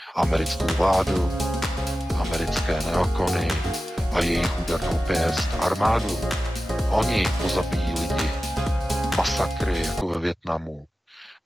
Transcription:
0.23 fm bass C#2, upright piano C#3 C#4 G#4 C5 F5, ambient pad C#4, kick, closed hi-hat, tambourine
0.35 tambourine, high conga
0.46 closed hi-hat, open hi-hat, tambourine
0.60 fm bass C#2, upright piano C#3 C#4 G#4 C5 D#5, ambient pad C5, closed hi-hat, tambourine
0.69 kick, snare, clap, closed hi-hat, tambourine
0.83 closed hi-hat
0.92 ambient pad G#5, snare, closed hi-hat, open hi-hat, tambourine, high conga
1.00 ambient pad F5
1.07 fm bass C#2, upright piano C#3 C#4 G#4 C5 F5, snare, closed hi-hat, tambourine
1.15 kick, closed hi-hat, tambourine
1.30 closed hi-hat, tambourine
1.40 fm bass C#2, upright piano C#3 C#4 G#4 C5 G#5, closed hi-hat, open hi-hat, tambourine
1.54 closed hi-hat, tambourine, high conga
1.63 kick, snare, clap, closed hi-hat, tambourine
1.76 fm bass C#2, upright piano C#3 C#4 G#4 C5 F5, snare, closed hi-hat, tambourine
1.87 closed hi-hat, open hi-hat, tambourine
2.01 closed hi-hat, tambourine
2.10 fm bass F#1, upright piano A#3 F#4 G#4 F5, ambient pad F#4, kick, closed hi-hat, tambourine
2.24 snare, tambourine, high conga
2.32 ambient pad A#4, closed hi-hat, open hi-hat, tambourine
2.47 fm bass F#1, upright piano A#3 F#4 G#4 D#5, closed hi-hat, tambourine
2.57 kick, snare, clap, closed hi-hat, tambourine
2.71 closed hi-hat
2.80 closed hi-hat, open hi-hat, tambourine, high conga
2.94 fm bass F#1, upright piano A#3 F#4 G#4 F5, closed hi-hat, tambourine
3.04 kick, closed hi-hat, tambourine
3.18 tambourine
3.27 fm bass F#2, upright piano A#3 F#4 G#4 F#5, closed hi-hat, open hi-hat, tambourine
3.41 kick, closed hi-hat, tambourine, high conga
3.50 kick, snare, clap, closed hi-hat, tambourine
3.64 fm bass F#2, upright piano D#3 A#3 F#4 G#4 F5, snare, closed hi-hat, tambourine
3.74 ambient pad C#4, closed hi-hat, open hi-hat, tambourine
3.87 ambient pad D#5, closed hi-hat, tambourine
3.98 fm bass D#1, upright piano D#3 D#4 F#4 C#5 F5, kick, closed hi-hat, tambourine
4.11 tambourine, high conga
4.21 closed hi-hat, open hi-hat, tambourine
4.35 fm bass D#1, upright piano D#3 D#4 F#4 C#5 D#5, closed hi-hat, tambourine
4.44 kick, snare, clap, closed hi-hat, tambourine
4.58 closed hi-hat
4.68 snare, closed hi-hat, open hi-hat, tambourine, high conga
4.82 fm bass D#1, upright piano D#3 D#4 F#4 C#5 F5, snare, closed hi-hat, tambourine
4.91 kick, closed hi-hat, tambourine
5.05 closed hi-hat, tambourine
5.15 fm bass D#2, upright piano D#3 D#4 F#4 C#5 F#5, closed hi-hat, open hi-hat, tambourine
5.29 closed hi-hat, tambourine, high conga
5.38 kick, snare, clap, closed hi-hat, tambourine
5.51 fm bass D#1, upright piano A#3 D#4 F#4 C#5 F5, snare, closed hi-hat, tambourine
5.62 closed hi-hat, open hi-hat, tambourine
5.76 closed hi-hat, tambourine
5.83 fm bass A#1, upright piano A#2 C#4 G#4 C5 D#5, ambient pad C5, kick, closed hi-hat, tambourine
5.98 snare, closed hi-hat, tambourine, high conga
6.08 closed hi-hat, open hi-hat, tambourine
6.22 fm bass A#1, upright piano A#2 C#4 G#4 C5 D#5, closed hi-hat, tambourine
6.30 ambient pad G#5, kick, snare, clap, closed hi-hat, tambourine
6.45 clap, closed hi-hat
6.55 closed hi-hat, open hi-hat, tambourine, high conga
6.69 fm bass A#1, upright piano A#2 C#4 G#4 C5 D#5, closed hi-hat, tambourine
6.79 kick, closed hi-hat, tambourine
6.93 tambourine
7.02 fm bass A#1, upright piano A#2 C#4 G#4 C5 F5, closed hi-hat, open hi-hat, tambourine
7.16 kick, closed hi-hat, tambourine, high conga
7.25 kick, snare, clap, closed hi-hat, tambourine
7.33 snare, closed hi-hat
7.39 fm bass A#1, upright piano A#2 C#4 G#4 C5 D#5, snare, closed hi-hat, tambourine
7.44 snare, closed hi-hat
7.49 closed hi-hat, open hi-hat, tambourine
7.63 closed hi-hat, tambourine
7.72 fm bass C#2, upright piano C#3 C#4 G#4 C5 F5, kick, closed hi-hat, tambourine
7.87 tambourine, high conga
7.96 closed hi-hat, open hi-hat, tambourine
8.05 ambient pad F5, tambourine
8.10 fm bass C#2, upright piano C#3 C#4 G#4 C5 D#5, closed hi-hat
8.19 kick, snare, clap, closed hi-hat, tambourine
8.33 closed hi-hat
8.43 snare, closed hi-hat, open hi-hat, tambourine, high conga
8.56 fm bass C#2, upright piano C#3 C#4 G#4 C5 F5, snare, closed hi-hat, tambourine
8.66 kick, closed hi-hat, tambourine
8.80 closed hi-hat, tambourine
8.89 fm bass C#2, upright piano C#3 C#4 G#4 C5 G#5, closed hi-hat, open hi-hat, tambourine
9.03 closed hi-hat, tambourine, high conga
9.13 kick, snare, clap, closed hi-hat, tambourine
9.27 fm bass C#2, upright piano C#3 C#4 G#4 C5 F5, snare, closed hi-hat, tambourine
9.37 closed hi-hat, open hi-hat, tambourine
9.50 closed hi-hat, tambourine
9.60 fm bass F#1, upright piano A#3 F#4 G#4 F5, ambient pad F#4, kick, closed hi-hat, tambourine
9.70 ambient pad A#4, snare, high conga
9.74 tambourine
9.83 closed hi-hat, open hi-hat, tambourine
9.97 fm bass F#1, upright piano A#3 F#4 G#4 D#5, closed hi-hat

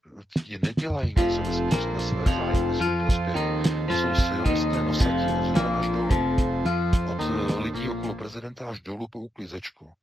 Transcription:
0.36 snare
0.63 snare
0.77 snare
0.90 mid tom
1.03 mid tom
1.16 picked electric bass F1, clean electric guitar F2 F3, transistor combo organ F3 C4 A4 C5, kick, closed hi-hat
1.45 closed hi-hat
1.71 picked electric bass A#1, clean electric guitar A#2 A#3, snare, closed hi-hat
1.99 closed hi-hat
2.26 picked electric bass F1, clean electric guitar F2 F3, kick, snare, closed hi-hat
2.54 kick, closed hi-hat
2.80 picked electric bass F2, clean electric guitar F3 F4, closed hi-hat
3.09 kick, closed hi-hat
3.34 picked electric bass D#2, clean electric guitar D#3 D#4, closed hi-hat
3.64 snare, closed hi-hat
3.88 picked electric bass F2, clean electric guitar F3 F4, closed hi-hat
4.18 kick, closed hi-hat
4.44 picked electric bass D#2, clean electric guitar D#3 D#4, kick, closed hi-hat
4.73 closed hi-hat
5.00 picked electric bass F1, clean electric guitar F2 F3, kick, closed hi-hat
5.28 snare, closed hi-hat
5.54 picked electric bass A#1, clean electric guitar A#2 A#3, snare, closed hi-hat
5.83 closed hi-hat
6.10 picked electric bass F1, clean electric guitar F2 F3, kick, closed hi-hat
6.38 kick, closed hi-hat
6.65 picked electric bass F2, clean electric guitar F3 F4, closed hi-hat
6.93 kick, closed hi-hat
7.19 picked electric bass D#2, clean electric guitar D#3 D#4, closed hi-hat
7.48 snare, closed hi-hat
7.74 picked electric bass A#1, clean electric guitar A#2 A#3, closed hi-hat
8.03 closed hi-hat
8.30 closed hi-hat
8.57 picked electric bass C2, clean electric guitar C3 C4, closed hi-hat

